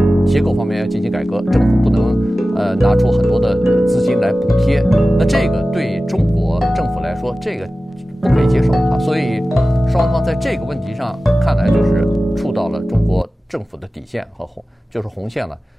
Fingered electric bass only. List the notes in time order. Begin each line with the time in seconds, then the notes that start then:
Already playing: F#1
1.54 B1
2.80 B1
4.49 A#1
4.91 A1
6.18 A1
8.29 B1
9.56 B1
11.26 A#1
11.67 A1
12.94 A1